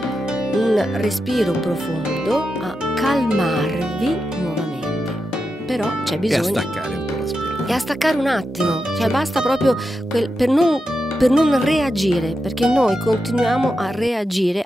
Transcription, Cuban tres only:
\new Staff \with { instrumentName = "Cuban tres" } { \time 4/4 \key c \dorian \tempo 4 = 119 g'8 d'8 g'8 d''4 g'4 a'8 | c'8 ees'4 a'8 ees'8 c'4 fis'8~ | fis'8 d'8 fis'8 d''4 fis'4 a'8 | r4 a'8 g'4 a'4 r8 |
r4 ees''8 d''4 ees''4 r8 | r4 ees''8 d''4 ees''4 r8 | r4 fis''8 f''4 fis''4 r8 | }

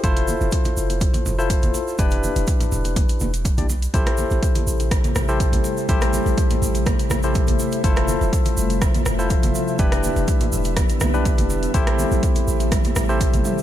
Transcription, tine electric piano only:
\new Staff \with { instrumentName = "Tine electric piano" } { \time 4/4 \key a \minor \tempo 4 = 123 <e' f' a' c''>2~ <e' f' a' c''>8. <e' f' a' c''>4~ <e' f' a' c''>16 | <d' e' g' b'>2~ <d' e' g' b'>8. r8 <d' e' g' d''>16 r8 | <e' g' a' c''>2~ <e' g' a' c''>8. <e' g' a' c''>4~ <e' g' a' c''>16 | <e' g' a' c''>2~ <e' g' a' c''>8. <e' g' a' c''>4~ <e' g' a' c''>16 |
<e' f' a' c''>2~ <e' f' a' c''>8. <e' f' a' c''>4~ <e' f' a' c''>16 | <d' e' g' b'>2~ <d' e' g' b'>8. <d' e' g' b'>4~ <d' e' g' b'>16 | <e' g' a' c''>2~ <e' g' a' c''>8. <e' g' a' c''>4~ <e' g' a' c''>16 | }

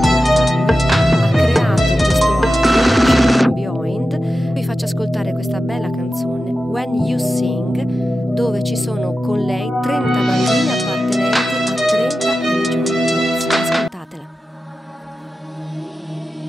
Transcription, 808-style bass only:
\new Staff \with { instrumentName = "808-style bass" } { \clef bass \time 4/4 \key e \minor \tempo 4 = 138 a,,4 r8 a,,8 a,16 a,,16 a,8 e,8 a,8 | a,,8 a,,16 a,,4.~ a,,16 a,16 a,,16 c,8 r8 | r1 | r1 |
r1 | r1 | r1 | r1 | }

